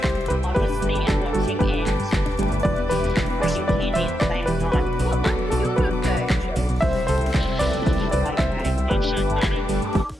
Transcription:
Already playing: C5 E5 G5 E6
0.02 C2 C3 G4 C5, kick, clap, closed hi-hat, cabasa
0.17 G3, closed hi-hat
0.28 C2 C3 G4 B4, closed hi-hat, cabasa
0.43 C2, closed hi-hat, cabasa
0.55 G1 G2 G3 A3 D4 G4 B4 A5 D6, kick, closed hi-hat, cabasa
0.69 D4, closed hi-hat
0.82 G1 G3, closed hi-hat, cabasa
0.95 G2, closed hi-hat, cabasa
1.07 G1 G3 D4 A4, kick, clap, closed hi-hat, cabasa
1.21 D4, closed hi-hat
1.33 G1 G2 G3 A3 D4 F#4 G4 A4, closed hi-hat, cabasa
1.47 G2, closed hi-hat, cabasa
1.59 G1 G3 G4 B4, kick, closed hi-hat, cabasa
1.73 D4, closed hi-hat
1.86 G1 G3, clap, closed hi-hat, cabasa
1.99 G2, closed hi-hat, cabasa
2.12 G1 G3, kick, clap, closed hi-hat, cabasa
2.25 D4, closed hi-hat
2.38 G1 G3 A3 D4 G4 B4, closed hi-hat, cabasa
2.52 G2, closed hi-hat, cabasa
2.63 E1 E3 G3 D4 E4 B4 D5 E5 G5, kick, closed hi-hat, cabasa
2.78 B3, closed hi-hat
2.89 E1 E3 G4 B4, open hi-hat, cabasa
3.04 E2, closed hi-hat, cabasa
3.17 E1 E3, kick, clap, closed hi-hat, cabasa
3.30 B3, closed hi-hat
3.42 E1 E3 G3 D4 E4 A4 B4 D5, open hi-hat, cabasa
3.56 E2, closed hi-hat, cabasa
3.68 E1 E3 B4 D5, kick, closed hi-hat, cabasa
3.82 B3, closed hi-hat
3.94 E1 E3 G3 D4 E4 B4 C5 E5, open hi-hat, cabasa
4.08 E2, closed hi-hat, cabasa
4.20 E1 E3 B4 D5, kick, clap, closed hi-hat, cabasa
4.34 B3, closed hi-hat
4.46 E1 E3 G4 B4, open hi-hat, cabasa
4.60 E2, closed hi-hat, cabasa
4.72 B1 B2 F#3 B3 D4 F#4 B4 D5 F#5 D6, kick, closed hi-hat, cabasa
4.87 F#3, closed hi-hat
4.99 B1 B2, open hi-hat, cabasa
5.12 B2, closed hi-hat, cabasa
5.24 B1 B2 F#4 A4, kick, clap, closed hi-hat, cabasa
5.39 F#3, closed hi-hat
5.50 B1 B2 F#3 B3 D4 F#4 A4, open hi-hat, cabasa
5.65 B2, closed hi-hat, cabasa
5.76 B1 B2 F#4 B4, kick, closed hi-hat, cabasa
5.91 F#3, closed hi-hat
6.04 B1 B2 F#3 B3 D4 B4, clap, open hi-hat, cabasa
6.17 B2, closed hi-hat, cabasa
6.30 B1 B2, kick, clap, closed hi-hat, cabasa
6.43 F#3, closed hi-hat
6.56 B1 B2, open hi-hat, cabasa
6.69 B2, closed hi-hat, cabasa
6.80 C2 C3 G3 C4 E4 C5 E5 G5 E6, kick, closed hi-hat, cabasa
6.95 G3, closed hi-hat
7.07 C2 C3 A4 C5, open hi-hat, cabasa
7.21 C2, closed hi-hat, cabasa
7.34 C2 C3, kick, clap, closed hi-hat, cabasa
7.47 G3, closed hi-hat
7.59 C2 C3 G3 C4 E4 A4 B4 D5, open hi-hat, cabasa
7.73 C2, closed hi-hat, cabasa
7.86 C2 C3, kick, closed hi-hat, cabasa
7.99 G3, closed hi-hat
8.11 C2 C3 G3 C4 E4 B4 C5 D5, open hi-hat, cabasa
8.26 C2, closed hi-hat, cabasa
8.37 C2 C3 C5 E5, kick, clap, closed hi-hat, cabasa
8.52 G3, closed hi-hat
8.65 C2 C3, open hi-hat, cabasa
8.78 C2, closed hi-hat, cabasa
8.90 G1 G2 G3 A3 D4 G4 B4 A5 D6, kick, closed hi-hat, cabasa
9.04 D4, closed hi-hat
9.17 G1 G3, open hi-hat, cabasa
9.30 G2, closed hi-hat, cabasa
9.43 G1 G3, kick, clap, closed hi-hat, cabasa
9.56 D4, closed hi-hat
9.69 G1 G2 G3 A3 D4 G4 A4, open hi-hat, cabasa
9.82 G2, closed hi-hat, cabasa
9.95 G1 G3, kick, closed hi-hat, cabasa

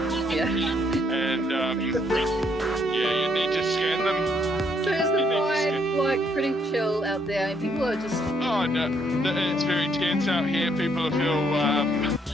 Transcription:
Already playing: G3 C4 E4 G4 A4 C5
2.09 E3 D4 F#4 A4
3.04 D5
3.99 D5
4.98 G4 E5
7.60 A3
8.11 E2 D3 G3 B3 E4
8.61 B2
9.11 D3 D4
10.13 G3 C#4
10.21 B3
10.26 C#4
10.61 B3
11.11 D2 A3 D4
11.62 A2
12.10 D3 B3

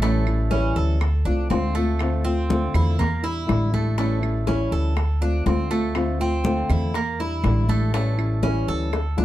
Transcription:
Already playing: A1
0.02 E3 G3 A3 C#4 E4, high bongo, high conga
0.27 G3 C#4 E4, high conga, claves
0.51 E3 G3 C#4 E4, high bongo, high conga
0.76 D2 A4, high bongo
1.01 muted nylon-string guitar stroke, high bongo, high conga, claves
1.25 C2 A3 C4 D4 F4, high bongo, high conga
1.50 D2 D3 A3 C4 F4, high bongo, low bongo, high conga
1.75 A3 C4 F4, high bongo
1.99 D3 A3 C4 F4, high bongo, high conga, claves
2.24 A3 C4 F4, high conga
2.49 D3 A3 C4 F4, high bongo, high conga
2.74 E2 E4, high bongo, high conga, low conga, claves
2.98 A#3, muted nylon-string guitar stroke, high bongo, high conga, low conga
3.22 G3 D4 E4, high bongo, high conga
3.46 A1 D3 G3 D4 E4, high bongo, low bongo, high conga, claves
3.72 G3 A3 D4 E4, high bongo, high conga
3.97 E3 G3 A3 C#4 E4, high bongo
4.22 G3 C#4 E4, high conga, claves
4.47 E3 G3 C#4 E4, high bongo, high conga
4.72 D2 A4, high bongo
4.96 muted nylon-string guitar stroke, high bongo, high conga, claves
5.21 A3 C4 D4 F4, high bongo, high conga
5.46 D2 D3 A3 C4 F4, high bongo, low bongo, high conga
5.70 A3 C4 F4, high bongo
5.95 D3 A3 C4 F4, high bongo, high conga, claves
6.20 A3 C4 F4, high conga
6.44 D3 A3 C4 F4, high bongo, high conga
6.69 E2 E4, high bongo, high conga, low conga, claves
6.94 A#3, muted nylon-string guitar stroke, high bongo, high conga
7.19 G3 D4 E4, high bongo, high conga
7.44 A1 D3 G3 D4 E4, high bongo, low bongo, high conga, claves
7.69 G3 A3 D4 E4, high bongo, high conga
7.93 E3 G3 A3 C#4 E4, high bongo
8.17 G3 C#4 E4, high conga, claves
8.42 E3 G3 C#4 E4, high bongo, high conga
8.68 D2 A4, high bongo
8.93 muted nylon-string guitar stroke, high bongo, high conga, claves
9.17 C2 A3 C4 D4 F4, high bongo, high conga

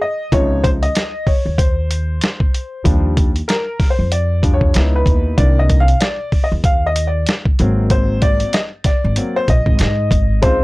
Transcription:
0.01 D#5
0.32 C#2 C3 F3 D#4 C#5, kick, closed hi-hat
0.64 C5, kick, closed hi-hat
0.83 D#5, closed hi-hat
0.95 snare, closed hi-hat
1.27 C#5, kick, open hi-hat
1.46 D#2
1.58 C5, kick, closed hi-hat
1.91 closed hi-hat
2.21 snare, closed hi-hat
2.40 kick
2.54 closed hi-hat
2.84 D#2 F3 G3 D4, kick, closed hi-hat
3.17 kick, closed hi-hat
3.36 closed hi-hat
3.48 A#4, snare, closed hi-hat
3.80 kick, snare, open hi-hat
3.90 C5
3.99 F2
4.12 D5, closed hi-hat
4.43 F3 G3 D4, kick, closed hi-hat
4.54 C#5
4.61 kick
4.74 C#2 B3 D#4 E4, snare, closed hi-hat
4.96 B4
5.06 D#2, kick, closed hi-hat
5.37 C2 D#3 A#3 D4 D5, kick, closed hi-hat
5.59 D#5
5.70 kick, closed hi-hat
5.80 F5
5.88 closed hi-hat
6.01 D5, snare, closed hi-hat
6.32 kick, open hi-hat
6.44 D#5
6.52 D#2
6.64 F5, kick, closed hi-hat
6.86 D#5
6.96 closed hi-hat
7.07 D5
7.27 snare, closed hi-hat
7.45 kick
7.59 G#1 F#3 A#3 C4, closed hi-hat
7.90 C5, kick, closed hi-hat
8.22 D5, kick, closed hi-hat
8.40 closed hi-hat
8.53 D#5, snare, closed hi-hat
8.84 D5, kick, snare, closed hi-hat
9.04 G#1
9.16 F#3 A#3 C4, closed hi-hat
9.36 C5
9.48 A#1 D#5, kick, closed hi-hat
9.66 G#1, kick
9.79 G#2, snare, closed hi-hat
10.11 G#1, kick, closed hi-hat
10.42 C#2 G#3 C4 D#4 F4 C5, kick, closed hi-hat

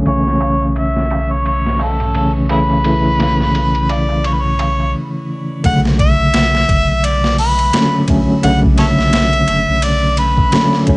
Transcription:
0.05 B1 C#3 E3 A3 C#4 C#5, ride, darbuka tek
0.27 snare
0.40 ride, darbuka tek
0.61 darbuka tek
0.75 E5, ride, darbuka tek
0.96 snare
1.10 ride, darbuka tek
1.30 C#5, darbuka tek
1.45 C#5, ride, darbuka tek
1.65 snare, darbuka dum
1.79 A4, open hi-hat, darbuka tek
2.00 ride, darbuka tek, darbuka dum
2.14 C#3 E3 A3 C#4 A4, ride, darbuka tek
2.49 C#3 E3 A3 C#4 E4 G#4 B4, ride, darbuka tek
2.70 darbuka tek
2.84 C#3 E3 A3 E4, ride, darbuka tek
3.20 snare, ride, darbuka tek
3.40 snare, darbuka tek, darbuka dum
3.55 ride, darbuka tek
3.75 ride
3.89 D5, ride, darbuka tek
4.09 darbuka tek
4.24 C#5, ride, darbuka tek
4.33 B4
4.42 C#5, darbuka dum
4.59 ride, darbuka tek
4.80 darbuka tek
5.64 B1 C#3 D3 F#3 A3 F#5, kick, ride
5.85 snare
5.99 E5, kick, ride
6.19 B1
6.34 B1, snare, ride
6.55 snare
6.69 F#1, kick, ride
6.89 B1
7.04 D5, ride
7.24 snare
7.38 B4, open hi-hat
7.59 ride
7.73 D3 F#3 A3 C#4, snare, ride
8.08 B1 D3 F#3 A3 C#4, kick, ride
8.42 B1 C#3 D3 F#3 A3 F#5, ride
8.63 kick
8.78 A4 C#5 E5, snare, ride
8.98 B1, snare
9.13 B1, snare, ride
9.33 ride
9.48 F#1, ride
9.68 B1
9.82 D5, ride
10.17 B4, ride
10.38 kick
10.52 D3 F#3 A3 C#4, snare, ride
10.73 snare
10.87 B1 D3 F#3 A3 C#4, kick, ride

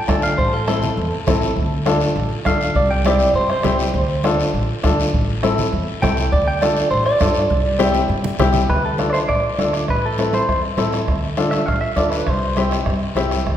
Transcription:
0.07 D2 D4 F4 A4 A5, bombo low, bombo rim, high conga, short guiro
0.22 F5, short guiro
0.37 A1 C5, bombo low, high conga, long guiro
0.53 A4
0.67 C4 E4 A4, bombo rim, high conga, short guiro
0.82 low conga, short guiro
0.97 E2, high conga, long guiro
1.27 A1 C4 E4 A4, bombo low, bombo rim, high conga, low conga, short guiro
1.41 short guiro
1.56 D2, bombo low, high conga, long guiro
1.86 D4 F4 A4, bombo rim, high conga, short guiro
2.00 short guiro
2.16 A1, high conga, long guiro
2.45 D2 D4 F4 A4 F5, bombo low, bombo rim, high conga, short guiro
2.61 short guiro
2.75 C2 D5, bombo low, high conga, long guiro
2.91 G5
3.05 C4 E4 G4 D5, bombo rim, high conga, short guiro
3.19 short guiro
3.34 G2 C5, high conga, long guiro
3.50 C5, bombo rim
3.63 C2 C4 E4 G4, bombo low, bombo rim, high conga, low conga, short guiro
3.79 short guiro
3.94 D2, bombo low, high conga, long guiro
4.24 D4 F4 A4, bombo rim, high conga, short guiro
4.40 short guiro
4.54 A1, high conga, long guiro
4.83 D2 D4 F4 A4, bombo low, bombo rim, high conga, short guiro
5.00 short guiro
5.14 A1, bombo low, high conga, long guiro
5.43 C4 E4 A4, bombo rim, high conga, short guiro
5.58 low conga, short guiro
5.73 E2, high conga, long guiro
6.02 C2 C4 E4 A4 G5, bombo low, bombo rim, high conga, low conga, short guiro
6.17 short guiro
6.32 D2 D5, bombo low, high conga, long guiro
6.48 G5
6.62 D4 F4 A4 D5, bombo rim, high conga, short guiro
6.76 short guiro
6.90 A1 C5, high conga, long guiro
7.05 D5, bombo rim
7.20 G2 D4 F4 A4, bombo low, bombo rim, high conga, short guiro
7.34 short guiro
7.50 C2, bombo low, high conga, long guiro
7.79 C4 E4 G4, bombo rim, high conga, short guiro
7.94 high conga, short guiro
8.08 G2, long guiro
8.24 low conga
8.39 C2 C4 E4 G4, bombo low, bombo rim, low conga, short guiro
8.53 low conga, short guiro
8.68 D2 B4, bombo low, bombo rim, long guiro
8.85 A4
8.98 D4 F4 A4, bombo rim, high conga, short guiro
9.10 C5 D5
9.14 bombo rim, short guiro
9.29 A1 D5, bombo low, bombo rim, long guiro
9.58 D2 D4 F4 A4, bombo rim, high conga, short guiro
9.73 bombo rim, short guiro
9.88 A1 B4, bombo low, bombo rim, long guiro
10.05 A4
10.18 C4 E4 A4, bombo rim, high conga, short guiro
10.33 C5, bombo rim, high conga, short guiro
10.49 E2, bombo low, bombo rim, long guiro
10.77 A1 C4 E4 A4, bombo rim, high conga, short guiro
10.92 bombo rim, short guiro
11.08 D2, bombo low, bombo rim, long guiro
11.37 D4 F4 A4, bombo rim, high conga, short guiro
11.51 E5, bombo rim, high conga, short guiro
11.66 A1 F5, bombo low, bombo rim, long guiro
11.81 E5
11.96 D2 D4 F4 A4 D5, bombo rim, high conga, short guiro
12.10 B4, bombo rim, short guiro
12.27 C2 C5, bombo low, bombo rim, long guiro
12.56 C4 E4 G4, bombo rim, high conga, short guiro
12.71 bombo rim, short guiro
12.86 G2, bombo low, bombo rim, long guiro
13.15 C2 C4 E4 G4, bombo rim, high conga, short guiro
13.31 bombo rim, short guiro
13.46 D2, bombo low, bombo rim, long guiro

